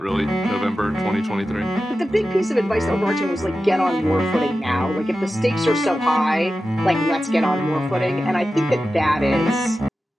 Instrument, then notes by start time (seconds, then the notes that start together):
cello
0.09 D2
0.28 F#3
0.46 B3
0.63 A3
0.79 D2
0.95 F#3
1.11 A3
1.28 G3
1.45 D2
1.62 F#3
1.77 B3
1.93 A3
2.08 D2
2.24 F#3
2.39 A3
2.56 G3
2.72 E2
2.89 G3
3.06 D4
3.22 C#4
3.37 E2
3.54 G3
3.70 C#4
3.87 B3
4.02 F#2
4.19 F#3
4.35 B3
4.50 A3
4.65 F#2
4.81 F#3
4.97 A3
5.14 G3
5.32 A2
5.50 E3
5.67 D4
5.83 C#4
5.99 B3
6.15 A3
6.31 G3
6.46 F#3
6.62 A2
6.78 E3
6.94 D4
7.10 C#4
7.27 A3
7.43 F#3
7.58 D3
7.75 C#3
7.91 B2
8.08 C#3
8.23 A3
8.39 G#3
8.54 D3
8.69 B2
8.84 G#2
8.99 E2
9.16 C#2
9.32 E3
9.49 B3
9.65 A3
9.80 C#2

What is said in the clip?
Really, November 2023? But the big piece of advice overarching was like, get on war footing now. Like, if the stakes are so high, like let's get on war footing. And I think that that is